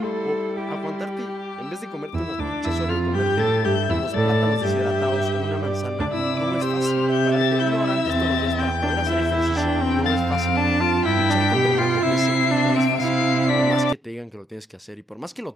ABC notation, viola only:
X:1
M:4/4
L:1/16
Q:1/4=122
K:C
V:1 name="Viola"
G,12- G,2 z2 | E2 D2 E2 F2 G2 A2 G2 E2 | A4 G8- G z2 D | E4 G8 E4 |
C4 C2 D2 E2 E2 D2 C2 | C4 D2 F2 E2 D2 G2 F2 | E4 D2 C2 E4 D4 |]